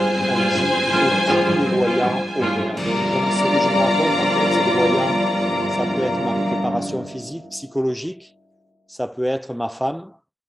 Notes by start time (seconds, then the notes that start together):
Already playing: F4 G#4 C5 G#5 F6 F#6 C7
0.00 G2
0.16 G1 G2 C4
0.33 G2 F4
0.53 G1 G2 F4
0.72 G2 C4
0.91 G1 G2 F4
1.10 G2 F4
1.28 G1 G2 F3 C4 F4 G#4 C5
1.46 G2 F4
1.64 G1 G2 C4
1.84 G2 F4
2.03 G1 G2 F4
2.39 G1 G2 F4
2.59 G2 F4
2.76 G1 G2 F3 G3 D4 F4 A#4 D5 F5 A#5 D6 F6, concert bass drum, crash
2.84 G2
2.90 G2
2.96 G2
3.03 G2
3.09 G2
3.16 G2
3.23 G2
3.29 G2
3.35 G2
3.42 G2
3.49 G2
3.55 G2
3.62 G2
3.70 G2
3.76 G2
3.83 G2
3.90 G2
3.97 G2
4.03 G2
4.10 G2
4.17 G2
4.24 G2
4.30 G2
4.37 G2
4.43 G2
4.50 G2
4.57 G2
4.64 G2
4.71 G2
4.77 G2
4.84 G2
4.90 G2
4.97 G2
5.04 G2
5.10 G2
5.17 G2
5.24 G2
5.31 G2
5.37 G2
5.45 G2
5.51 G2
5.57 G2
5.64 G2
5.71 G2
5.77 G2
5.84 G2
5.90 G2
5.97 G2
6.03 G2
6.10 G2
6.17 G2
6.24 G2
6.31 G2
6.37 G2
6.43 G2
6.50 G2
6.57 G2
6.64 G2
6.70 G2
6.77 G2
6.83 G2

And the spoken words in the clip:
on dit il faut tous les voyants au vert. Donc, comme ce que je vous raconte, en fait, c'est les voyants. Ça peut être ma préparation physique, psychologique, ça peut être ma femme,